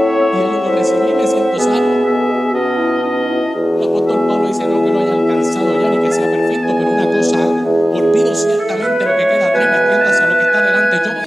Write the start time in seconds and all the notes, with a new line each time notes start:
Already playing: A2 C4 C#5 E5 F#5
0.19 C4 E5 F#5
0.66 A2 C5
1.12 C4 E5 F#5
1.57 B2 B3 G#4 E5 G#5
2.05 B3 E5 G#5
2.16 A4
2.25 G#4
2.34 F#4
2.44 G#4
2.52 B2 C#4 F#4 D#5 A5
2.78 E4
3.02 C#4 D#4 D#5 A5
3.28 E4
3.54 E2 F#4
4.06 B3 E5 G#5
4.57 E2 E4 E5
5.08 B3 G#5
5.60 E2
6.11 B3 G#5 A5
6.63 E2 G#5
7.14 B3 G#5
7.63 E2 G#2 G#4 E5
7.88 B2
8.11 E3
8.35 G#3
8.58 E3 A4
8.82 B2 B4
9.06 G#2 C#5
9.29 B2
9.53 B2 E3 B4 G#5
9.78 G#3
10.01 E3 A5
10.26 B2
10.48 G#2 G#5
10.73 B2
10.96 E3
11.19 G#3